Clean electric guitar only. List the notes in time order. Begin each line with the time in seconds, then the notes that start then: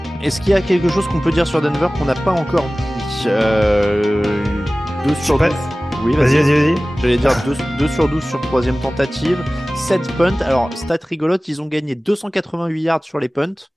Already playing: A#3 G4
0.05 D#4
0.26 A#3
0.47 A#3
0.68 D#4
0.89 F4
0.99 G4
1.10 D#4
1.31 F4
1.42 G4
1.53 A#3
1.74 G4
1.95 D#4
2.16 A#3
2.37 C#4
2.47 D#4
2.57 G4
2.78 D#4
2.99 G4
3.20 A#3
3.41 F4
3.51 G4
3.61 C4
3.82 C4
4.04 D#4
4.24 G#4
4.45 D#4
4.66 G#4
4.87 C4
5.08 G#4
5.29 D#4
5.50 C4
5.71 D#4
5.92 G#4
6.13 D#4
6.34 G#4
6.55 C4
6.76 G#4
6.97 D#4
7.17 A#3
7.38 D#4
7.59 G4
7.80 D#4
8.01 G4
8.22 A#3
8.42 G4
8.63 D#4
8.84 A#3
9.05 D#4
9.26 G4
9.47 C#4
9.58 D#4
9.67 F4
9.77 G4
9.88 A#3
10.09 G4
10.30 A#3
10.50 A#3
10.71 C#4
10.82 D#4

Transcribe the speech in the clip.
Est-ce qu'il y a quelque chose qu'on peut dire sur Denver qu'on n'a pas encore dit? Euh, 2 sur pas- 12. Oui, Vas-y, vas-y. vas-y, vas-y. J'allais dire 2, sur 12 sur troisième tentative. 7 punts. Alors, stat rigolote, ils ont gagné 288 yards sur les punts